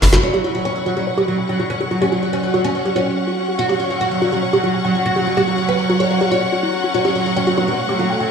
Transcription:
0.00 0.09 F#1 loud
0.00 0.22 F#3 medium
0.00 0.25 E4 medium
0.00 1.66 B5 medium
0.00 snare medium
0.00 open hi-hat loud
0.13 0.19 F#1 medium
0.13 0.19 F#4 loud
0.13 snare medium
0.13 closed hi-hat medium
0.23 8.30 F#3 medium
0.23 0.30 C#4 medium
0.23 8.30 C#4 medium
0.23 0.27 F#4 medium
0.23 6.97 F#4 medium
0.34 0.41 F#3 medium
0.34 0.40 G4 medium
0.41 0.51 F#3 medium
0.41 0.47 F#4 medium
0.41 8.30 C#6 medium
0.55 0.61 F#3 medium
0.65 0.72 C#4 medium
0.65 8.30 F#4 medium
0.65 8.30 F#5 medium
0.65 0.69 G5 medium
0.76 0.82 F#3 medium
0.86 0.93 F#3 medium
0.86 0.92 F#4 medium
0.97 1.03 F#3 medium
0.97 0.99 G4 medium
1.07 1.11 C#5 medium
1.18 1.24 F#3 medium
1.18 1.21 G4 loud
1.28 1.35 F#3 medium
1.28 1.32 F#4 medium
1.39 1.42 G5 medium
1.49 1.56 F#3 medium
1.49 1.53 G5 medium
1.60 1.66 F#3 medium
1.60 1.65 F#4 medium
1.70 1.77 C#4 medium
1.81 1.87 F#3 medium
1.81 1.83 G4 medium
1.91 1.98 F#3 medium
1.91 1.95 F#4 medium
2.01 2.08 C#4 medium
2.01 2.07 G4 medium
2.12 2.19 F#3 medium
2.12 2.14 F#4 medium
2.23 2.29 F#3 medium
2.33 2.40 C#4 medium
2.33 2.37 G5 medium
2.44 2.50 F#3 medium
2.54 2.61 F#3 medium
2.54 2.60 F#4 loud
2.64 2.71 C#4 loud
2.75 2.82 F#3 medium
2.75 2.79 C#5 medium
2.85 2.92 F#3 medium
2.85 2.89 G4 loud
2.96 3.50 C#4 medium
2.96 3.00 F#4 medium
3.06 3.10 G5 medium
3.17 3.21 G5 medium
3.27 3.33 F#4 medium
3.48 3.51 G4 medium
3.59 3.63 F#4 medium
3.59 3.66 F#4 medium
3.69 3.76 F#3 medium
3.69 3.75 G4 loud
3.80 3.87 F#3 medium
3.80 3.82 F#4 medium
3.90 3.97 F#3 medium
4.01 4.08 F#4 medium
4.01 4.05 G5 medium
4.11 4.18 F#3 medium
4.22 4.29 F#3 medium
4.22 4.28 F#4 medium
4.32 4.39 F#3 medium
4.32 4.35 G4 medium
4.43 4.47 C#5 medium
4.53 4.60 F#3 medium
4.53 4.57 G4 loud
4.64 4.71 F#3 medium
4.64 4.68 F#4 medium
4.74 4.78 G5 medium
4.85 4.92 F#3 medium
4.85 4.89 G5 medium
4.95 5.02 F#3 medium
4.95 5.01 F#4 medium
5.06 5.12 F#4 medium
5.16 5.23 F#3 medium
5.16 5.19 G4 medium
5.27 5.34 F#3 medium
5.27 5.31 F#4 medium
5.37 5.44 F#4 medium
5.37 5.43 G4 medium
5.48 5.54 F#3 medium
5.48 5.50 F#4 medium
5.58 5.65 F#3 medium
5.69 5.75 B4 medium
5.69 5.73 G5 medium
5.79 5.86 F#3 medium
5.90 5.96 F#3 medium
5.90 5.95 F#4 loud
6.00 6.02 G4 medium
6.00 6.07 C#5 medium
6.11 6.17 F#3 medium
6.11 6.14 C#5 medium
6.21 6.28 F#3 medium
6.21 6.25 G4 loud
6.32 6.35 F#4 loud
6.32 6.86 C#5 medium
6.53 6.55 F#4 medium
6.63 6.69 E4 medium
6.84 6.88 F#4 medium
6.94 8.30 A3 medium
6.94 7.01 C#4 medium
6.94 6.98 F#4 medium
7.05 7.12 F#3 medium
7.05 7.11 G4 medium
7.15 7.22 F#3 medium
7.15 7.18 F#4 medium
7.26 7.33 F#3 medium
7.36 7.43 C#4 medium
7.36 7.40 G5 medium
7.47 7.54 F#3 medium
7.47 7.51 F#4 loud
7.57 7.64 F#3 medium
7.57 7.64 B3 medium
7.57 7.63 F#4 loud
7.68 7.75 F#3 medium
7.68 7.75 B3 medium
7.68 7.70 G4 medium
7.78 7.82 C#5 medium
7.89 7.96 F#3 medium
7.89 7.93 G4 loud
7.99 8.06 F#3 medium
7.99 8.30 A3 loud
7.99 8.03 F#4 medium
8.10 8.14 G5 medium
8.20 8.27 F#3 medium
8.20 8.24 G5 medium

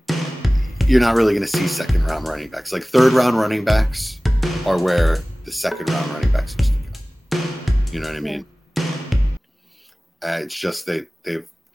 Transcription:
0.08 snare loud
0.08 closed hi-hat medium
0.45 kick loud
0.81 kick loud
0.81 closed hi-hat medium
1.16 closed hi-hat medium
1.53 snare loud
1.53 closed hi-hat medium
1.89 kick medium
1.89 closed hi-hat soft
2.09 closed hi-hat medium
2.26 closed hi-hat medium
2.97 snare loud
2.97 closed hi-hat medium
3.70 kick loud
3.70 closed hi-hat medium
4.06 closed hi-hat soft
4.25 kick loud
4.25 cross-stick medium
4.25 closed hi-hat medium
4.42 snare loud
4.42 closed hi-hat medium
4.78 closed hi-hat medium
4.88 closed hi-hat medium
4.98 kick medium
4.98 closed hi-hat medium
5.07 closed hi-hat medium
5.15 closed hi-hat medium
5.72 cross-stick medium
5.87 snare loud
5.87 closed hi-hat medium
6.23 kick medium
6.59 kick loud
6.59 closed hi-hat medium
6.95 closed hi-hat medium
7.31 snare loud
7.31 closed hi-hat medium
7.68 kick medium
7.68 closed hi-hat soft
7.87 closed hi-hat medium
8.04 closed hi-hat medium
8.76 snare loud
8.76 closed hi-hat medium
9.12 kick loud

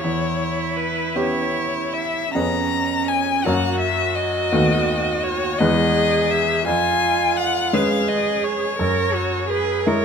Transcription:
0.00 2.33 E4 medium
0.00 0.78 C#5 medium
0.04 1.12 E2 soft
0.76 1.17 B4 medium
1.16 2.30 B3 soft
1.16 2.31 C#4 soft
1.16 2.31 G4 soft
1.16 1.95 C#5 medium
1.93 2.33 E5 medium
2.33 3.42 F2 soft
2.33 3.42 B3 soft
2.33 3.46 C#4 medium
2.33 3.42 C#4 soft
2.33 3.42 G#4 soft
2.33 3.09 A#5 medium
3.08 3.45 G#5 medium
3.44 4.51 F#2 medium
3.44 4.50 A#3 soft
3.44 4.50 C#4 soft
3.44 5.62 F#4 medium
3.44 4.50 F#4 soft
3.44 3.79 F#5 medium
3.79 4.17 E5 medium
4.15 5.24 D#5 medium
4.52 5.56 D#2 medium
4.52 5.56 A3 soft
4.52 5.56 B3 soft
4.52 5.56 F#4 soft
5.23 5.60 C#5 medium
5.59 6.63 E2 medium
5.59 6.63 G#3 soft
5.59 6.63 B3 soft
5.59 6.66 G#4 medium
5.59 6.63 B4 soft
5.59 6.32 D#5 medium
6.30 6.66 E5 medium
6.66 7.70 F2 soft
6.66 7.75 F4 medium
6.66 7.38 G#5 medium
7.36 7.75 F#5 medium
7.73 8.74 G#3 soft
7.73 8.74 C#4 soft
7.73 8.78 G#4 medium
7.73 8.75 B4 soft
7.73 8.10 F5 medium
8.08 8.46 D#5 medium
8.44 9.51 C#5 medium
8.79 9.84 F#2 medium
8.79 9.15 A#4 medium
9.14 9.49 F#4 medium
9.49 9.89 G#4 medium
9.49 9.88 B4 medium
9.86 10.05 G#3 soft
9.86 10.05 E4 soft
9.86 10.05 A#4 soft
9.86 10.05 A#4 medium
9.86 10.05 C#5 medium

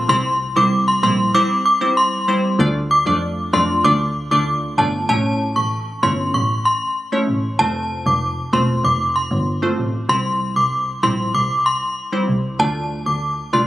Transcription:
0.09 0.48 C2 loud
0.09 0.26 G3 medium
0.09 0.26 C4 medium
0.09 0.26 E4 medium
0.09 0.26 C5 loud
0.09 0.30 C6 loud
0.56 0.95 C2 loud
0.56 0.99 G3 medium
0.56 0.99 C4 medium
0.56 0.99 E4 medium
0.56 1.00 C5 medium
0.56 0.67 D6 medium
0.88 0.98 C6 medium
1.03 1.29 A#1 loud
1.03 1.32 G3 medium
1.03 1.32 C4 medium
1.03 1.32 E4 medium
1.03 1.32 C5 medium
1.03 1.13 C6 medium
1.34 1.51 G3 loud
1.34 1.51 C4 medium
1.34 1.52 E4 medium
1.34 1.52 C5 loud
1.34 1.45 D6 medium
1.66 1.76 D6 medium
1.81 2.24 G3 medium
1.81 2.24 C4 medium
1.81 2.24 E4 medium
1.81 2.25 C5 medium
1.97 2.41 C6 medium
2.28 2.57 G3 medium
2.28 2.57 C4 medium
2.28 2.57 E4 medium
2.28 2.57 C5 medium
2.59 2.98 D2 loud
2.59 2.76 A3 medium
2.59 2.76 D4 medium
2.59 2.77 F4 medium
2.59 2.77 D5 loud
2.91 3.01 D6 medium
3.06 3.45 F2 medium
3.06 3.49 A3 medium
3.06 3.49 D4 medium
3.06 3.50 F4 medium
3.06 3.50 D5 medium
3.53 3.79 F2 medium
3.53 3.82 A3 medium
3.53 3.82 D4 medium
3.53 3.82 F4 medium
3.53 3.82 D5 medium
3.53 3.64 C6 medium
3.84 4.23 D2 loud
3.84 4.01 A3 loud
3.84 4.01 D4 medium
3.84 4.02 F4 medium
3.84 4.02 D5 loud
3.84 3.95 D6 medium
4.31 4.44 D2 medium
4.31 4.74 A3 medium
4.31 4.75 D4 medium
4.31 4.75 F4 medium
4.31 4.75 D5 medium
4.31 4.42 D6 medium
4.78 5.04 G1 medium
4.78 5.07 A3 medium
4.78 5.07 D4 medium
4.78 5.07 F4 medium
4.78 5.07 D5 medium
4.78 4.88 A5 medium
5.09 5.48 A1 loud
5.09 5.96 A3 medium
5.09 5.96 C#4 medium
5.09 5.96 E4 medium
5.09 5.96 C#5 loud
5.09 5.19 A5 loud
5.56 5.82 A1 medium
5.56 5.66 C#6 medium
6.03 6.16 G1 medium
6.03 6.32 A3 medium
6.03 6.32 C#4 medium
6.03 6.32 E4 medium
6.03 6.32 C#5 medium
6.03 6.13 C6 medium
6.34 6.60 A1 loud
6.34 6.44 C#6 medium
6.65 6.76 C6 medium
7.12 7.29 A3 medium
7.12 7.29 C#4 medium
7.12 7.29 E4 medium
7.12 7.30 C#5 medium
7.28 7.54 A1 medium
7.59 7.98 F1 loud
7.59 8.46 A3 medium
7.59 8.46 C4 medium
7.59 8.46 F4 medium
7.59 8.46 C5 medium
7.59 7.69 A5 loud
8.06 8.32 F1 loud
8.06 8.17 D6 medium
8.53 8.66 E1 loud
8.53 8.82 A3 medium
8.53 8.82 C4 medium
8.53 8.82 F4 medium
8.53 8.82 C5 medium
8.53 8.63 C6 medium
8.84 9.23 F1 loud
8.84 8.95 D6 medium
9.16 9.26 C6 medium
9.31 9.57 G1 loud
9.62 9.79 A3 medium
9.62 9.80 C4 medium
9.62 9.80 F4 medium
9.62 9.80 C5 medium
9.78 9.91 A1 medium
10.09 10.48 C2 loud
10.09 10.96 G3 medium
10.09 10.96 C4 medium
10.09 10.96 E4 medium
10.09 10.96 C5 loud
10.09 10.20 C6 loud
10.56 10.82 C2 loud
10.56 10.66 D6 medium
11.03 11.16 A#1 medium
11.03 11.32 G3 medium
11.03 11.32 C4 medium
11.03 11.32 E4 medium
11.03 11.32 C5 medium
11.03 11.13 C6 medium
11.34 11.60 C2 loud
11.34 11.45 D6 medium
11.66 11.76 C6 medium
12.12 12.29 G3 medium
12.12 12.29 C4 medium
12.12 12.30 E4 medium
12.12 12.30 C5 medium
12.28 12.54 C2 loud
12.59 12.98 D2 loud
12.59 13.46 A3 medium
12.59 13.46 D4 medium
12.59 13.46 F4 medium
12.59 13.46 D5 loud
12.59 12.70 A5 loud
13.06 13.32 D2 medium
13.06 13.17 D6 medium
13.53 13.66 C2 medium
13.53 13.67 A3 medium
13.53 13.67 D4 medium
13.53 13.67 F4 medium
13.53 13.67 D5 medium
13.53 13.63 C6 medium

